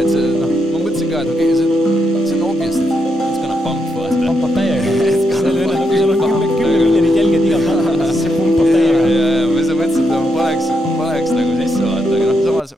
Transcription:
\new Staff \with { instrumentName = "Kalimba" } { \time 12/8 \key g \major \tempo 4. = 133 << { b'8 r8 d''4. c''4 r8 b'4. b'8~ | b'8 r8 d''4. e''4 g''8 c''8 g''4 g''8~ | g''8 r8 b'4. c''4 d''8 g'8 d''4 d''8~ | d''8 r8 g''4. a''4 b'8 e'8 b'4 b'8~ |
b'8 r8 d''4. e''4 b'8 e'8 b'4 b'8~ | b'8 r8 d''4. e''4 g''8 c''8 g''4 g''8~ | g''8 r8 b'4. c''4 d''8 g'8 d''4 d''8 | } \\ { g4 r8 d'4 r8 e4 r8 e'4 r8 | g4 r8 d'4 r8 c'4 r8 c''4 r8 | e4 r8 b4 r8 g4 r8 g'4 r8 | c'4 r8 g'4 r8 e4 r8 e'4 r8 |
g4 r8 d'4 r8 e4 r8 e'4 r8 | g4 r8 d'4 r8 c'4 r8 c''4 r8 | e4 r8 b4 r8 g4 r8 g'4 r8 | } >> }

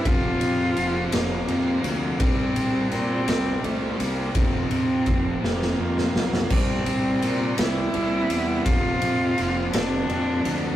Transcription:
<<
  \new Staff \with { instrumentName = "Cello" } { \time 6/8 \key f \major \tempo 4. = 56 f'4. bes4. | c'4 c'4 a8 bes8 | c'4. bes4. | c'4. e'4. |
f'4. d'4. | }
  \new Staff \with { instrumentName = "Distorted electric guitar" } { \clef bass \time 6/8 \key f \major <f, c f>2 <f, c f>4 | <c g c'>2 <c g c'>4 | <f, c f>2 <f, c f>4 | <c g c'>2 <c g c'>4 |
<f, c f>2 <f, c f>4 | }
  \new Staff \with { instrumentName = "Overdriven electric guitar" } { \clef bass \time 6/8 \key f \major <f, c f>4. <f, c f>4. | <c g c'>4. <c g c'>4. | <f, c f>4. <f, c f>4. | <c g c'>4. <c g c'>4. |
<f, c f>4. <f, c f>4. | }
  \new Staff \with { instrumentName = "Fingered electric bass" } { \clef bass \time 6/8 \key f \major f,,8 f,8 f,,8 f,,8 f,8 d,8 | c,8 c,8 bes,8 c,8 c,8 c,8 | f,,8 f,8 f,,8 f,,8 f,8 b,,8 | c,8 c,8 bes,8 c,8 c,8 e,8 |
f,,8 f,8 f,,8 f,,8 f,8 d,8 | }
  \new DrumStaff \with { instrumentName = "Drums" } \drummode { \time 6/8 <bd cymr>8 cymr8 cymr8 <cymr sn>8 cymr8 cymr8 | <bd cymr>8 cymr8 cymr8 <cymr sn>8 cymr8 cymr8 | <bd cymr>8 cymr8 <bd cymr>8 sn16 sn8 sn16 sn16 sn16 | <cymc bd>8 cymr8 cymr8 <cymr sn>8 cymr8 cymr8 |
<bd cymr>8 cymr8 cymr8 <cymr sn>8 cymr8 cymr8 | }
>>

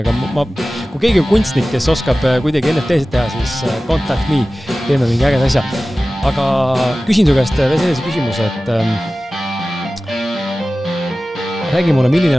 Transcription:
<<
  \new Staff \with { instrumentName = "Electric slide guitar" } { \time 4/4 \key g \minor \tempo 4 = 117 r1 | r1 | r1 | r2. r8 d''8~ |
d''4 f''4 g''4 f''8 d''8~ | d''8 c''4 bes'8 bes'8 c''8 c''8 d''8 | }
  \new Staff \with { instrumentName = "Lead electric guitar" } { \time 4/4 \key g \minor r1 | r1 | r1 | r2. r8 bes'8~ |
bes'4 bes'4 d''4 bes'8 bes'8~ | bes'8 g'4 f'8 g'8 g'8 g'8 bes'8 | }
  \new Staff \with { instrumentName = "Overdriven electric guitar" } { \clef bass \time 4/4 \key g \minor g,8 g,8 bes,8 g,8 g,8 c8 g,8 g,8 | g,8 g,8 bes,8 g,8 g,8 c8 g,8 g,8 | g,8 g,8 bes,8 g,8 g,8 c8 g,8 g,8 | g,8 g,8 bes,8 g,8 g,8 c8 f,4 |
g,8 g,8 f,8 r8 g,8 f,8 g,8 bes,8 | g,8 g,8 f,8 r8 g,8 f,8 g,8 bes,8 | }
  \new DrumStaff \with { instrumentName = "Drums" } \drummode { \time 4/4 <hho bd>4 <hho sn>4 <hho bd>8 bd8 <hho sn>8 bd8 | <hho bd>4 <hho sn>4 <hho bd>8 bd8 <hho sn>8 bd16 sn16 | <hho bd>4 <hho sn>8 sn8 <hho bd>8 bd8 <hho sn>8 bd8 | <hho bd>4 <hho sn>4 <hho bd>8 bd8 <hho sn>4 |
r4 r4 r4 r4 | r4 r4 r4 r4 | }
>>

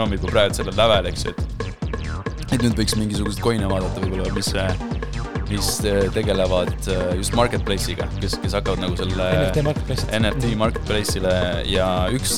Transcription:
<<
  \new Staff \with { instrumentName = "Synth stab" } { \time 4/4 \key g \minor \tempo 4 = 136 r1 | r1 | r8 <bes d' g'>8. <bes d' g'>16 r8 <bes d' g'>16 r8 <bes d' g'>16 r8. <bes d' g'>16 | r8 <bes d' g'>8. <bes d' g'>16 r8 <bes d' g'>16 r8 <bes d' g'>16 r8. <bes d' g'>16 |
r8 <bes d' g'>8. <bes d' g'>16 r8 <bes d' g'>16 r8 <bes d' g'>16 r8. <bes d' g'>16 | r8 <bes d' g'>8. <bes d' g'>16 r8 <bes d' g'>16 r16 <bes d' g'>16 r8 <bes d' g'>16 <bes d' g'>16 r16 | r8 <ges bes ees'>8. <ges bes ees'>16 r8 <ges bes ees'>16 r8 <ges bes ees'>16 r8. <ges bes ees'>16 | }
  \new Staff \with { instrumentName = "Acid bass" } { \clef bass \time 4/4 \key g \minor ees,16 ees,8 aes,16 ees,16 ees16 ges,16 ees,16 ees,16 ees,16 cis,16 r16 ees,16 r16 ges,16 r16 | ees,16 ees,8 aes,16 ees,16 ees16 ges,16 ees,16 ees,16 ees,16 cis,16 r16 ees,16 r16 ges,16 r16 | g,16 g,8 c16 g,16 g16 bes,16 g,16 g,16 g,16 fis,16 r16 g,16 r16 bes,16 r16 | g,16 g,8 c16 g,16 g16 bes,16 g,16 g,16 g,16 fis,16 r16 g,16 r16 bes,16 r16 |
g,16 g,8 c16 g,16 g16 bes,16 g,16 g,16 g,16 fis,16 r16 g,16 r16 bes,16 r16 | g,16 g,8 c16 g,16 g16 bes,16 g,16 g,16 g,16 fis,16 r16 g,16 r16 bes,16 r16 | ees,16 ees,8 aes,16 ees,16 ees16 ges,16 ees,16 ees,16 ees,16 cis,16 r16 ees,16 r16 ges,16 r16 | }
  \new Staff \with { instrumentName = "Sub bass" } { \clef bass \time 4/4 \key g \minor r16 ees,,16 ees,,16 r8 ees,,16 ees,,16 r8 ees,,16 ees,,16 r8 ees,,16 ees,,16 r16 | r16 ees,,16 ees,,16 r8 ees,,16 ees,,16 r8 ees,,16 ees,,16 r8 ees,,16 ees,,16 r16 | r16 g,,16 g,,16 r8 g,,16 g,,16 r8 g,,16 g,,16 r8 g,,16 g,,16 r16 | r16 g,,16 g,,16 r8 g,,16 g,,16 r8 g,,16 g,,16 r8 g,,16 g,,16 r16 |
r16 g,,16 g,,16 r8 g,,16 g,,16 r8 g,,16 g,,16 r8 g,,16 g,,16 r16 | r16 g,,16 g,,16 r8 g,,16 g,,16 r8 g,,16 g,,16 r8 g,,16 g,,16 r16 | r16 ees,,16 ees,,16 r8 ees,,16 ees,,16 r8 ees,,16 ees,,16 r8 ees,,16 ees,,16 r16 | }
  \new DrumStaff \with { instrumentName = "Drums" } \drummode { \time 4/4 <hh bd>16 hh16 <hho ss>16 hh16 <hh bd>16 <hh ss>16 hho16 hh16 <hh bd ss>16 hh16 hho16 <hh ss>16 <hh bd>16 hh16 <hho ss>16 hh16 | <hh bd>16 <hh ss>16 hho16 hh16 <hh bd ss>16 hh16 hho16 <hho ss>16 <hh bd>16 hh16 <hho ss>16 hh16 <hh bd>16 <hh ss>16 hho16 hh16 | <hh bd>16 <hh ss>16 <hho cymr>16 hh16 <hh bd ss>16 hh16 <hho cymr>16 ss16 <hh bd>16 hh16 <hho cymr ss>16 hh16 <hh bd>16 <hh ss>16 <hho cymr>16 hh16 | <hh bd ss>16 hh16 <hho cymr>16 <hh ss>16 <hh bd>16 hh16 <hho cymr ss>16 hh16 <hh bd>16 <hh ss>16 <hho cymr>16 hh16 <hh bd ss>16 hh16 <hho cymr>16 <hh ss>16 |
<hh bd>16 hh16 <hho cymr ss>16 hh16 <hh bd>16 <hh ss>16 <hho cymr>16 hh16 <hh bd ss>16 hh16 <hho cymr>16 <hh ss>16 <hh bd>16 hh16 <hho cymr ss>16 hh16 | <hh bd>16 <hh ss>16 <hho cymr>16 hh16 <hh bd ss>16 hh16 <hho cymr>16 <hh ss>16 <hh bd>16 hh16 <hho cymr ss>16 hh16 <hh bd>16 <hh ss>16 <hho cymr>16 hh16 | <hh bd>16 <hh ss>16 <hho cymr>16 hh16 <hh bd ss>16 hh16 <hho cymr>16 <hh ss>16 <hh bd>16 hh16 <hho cymr ss>16 hh16 <hh bd>16 <hh ss>16 <hho cymr>16 hh16 | }
>>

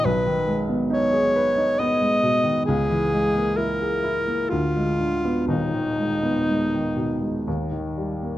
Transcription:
<<
  \new Staff \with { instrumentName = "Alto saxophone" } { \time 3/4 \key gis \minor \tempo 4 = 65 b'8 r8 cis''4 dis''4 | gis'4 ais'4 f'4 | dis'2~ dis'8 r8 | }
  \new Staff \with { instrumentName = "Grand piano" } { \clef bass \time 3/4 \key gis \minor b,,16 dis16 gis16 b16 dis'16 gis'16 b'16 dis'16 b16 gis16 b,16 dis16 | cis,16 e16 gis16 ais16 e'16 gis'16 e'16 ais16 d,16 aes16 d16 b16 | <dis,, dis,>16 dis16 gis16 b16 gis16 dis16 b,16 gis16 dis,16 dis16 g16 ais16 | }
>>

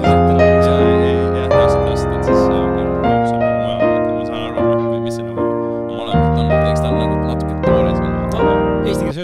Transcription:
<<
  \new Staff \with { instrumentName = "Grand piano" } { \time 4/4 \key ees \major \tempo 4 = 79 << { f''8 ees''4. d''4 c''8. r16 | f''8 ees''8 ees''4 d''4 r4 | f''8 ees''4. c''4 bes'4 | } \\ { aes'8 aes'4. aes'2 | bes'2 f'2 | bes'8 g'4. g'2 | } >> }
  \new Staff \with { instrumentName = "Grand piano" } { \time 4/4 \key ees \major f,4 <aes c' f'>4 c,4 <aes c' f'>4 | bes,4 <bes ees' f'>4 bes,4 <bes d' f'>4 | ees,4 <g bes ees'>4 bes,,4 <g bes ees'>4 | }
>>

